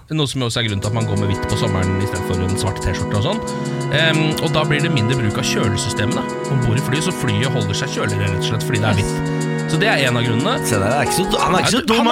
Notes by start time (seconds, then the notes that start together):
0.50 D#3 G#3 B3 F#4 B4, shaker
0.68 shaker
0.84 shaker
1.01 shaker
1.17 shaker
1.34 shaker
1.49 shaker
1.67 shaker
1.83 shaker
2.01 shaker
2.15 shaker
2.33 shaker
2.49 shaker
2.67 shaker
2.81 shaker
2.99 shaker
3.14 C#3 G#3 F4 B4, shaker
3.33 shaker
3.48 shaker
3.65 shaker
3.81 shaker
3.98 shaker
4.14 shaker
4.31 shaker
4.47 shaker
4.64 shaker
4.79 shaker
4.97 shaker
5.13 shaker
5.30 shaker
5.45 shaker
5.63 shaker
5.78 D#3 F#4, shaker
5.96 shaker
6.12 shaker
6.29 shaker
6.45 shaker
6.62 shaker
6.78 shaker
6.95 shaker
7.11 shaker
7.28 shaker
7.43 shaker
7.61 shaker
7.76 shaker
7.94 shaker
8.09 shaker
8.27 shaker
8.41 A#3 C#4 A#4, shaker
8.60 shaker
8.75 shaker
8.93 shaker
9.08 shaker
9.26 shaker
9.41 shaker
9.59 shaker
9.74 shaker
9.92 shaker
10.07 shaker
10.25 shaker
10.40 shaker
10.57 shaker
10.73 shaker
10.91 shaker
11.05 D#3 G#3 B3 G#4 B4, shaker
11.24 G#5, shaker
11.39 C#5, shaker
11.56 G#5, muted conga, shaker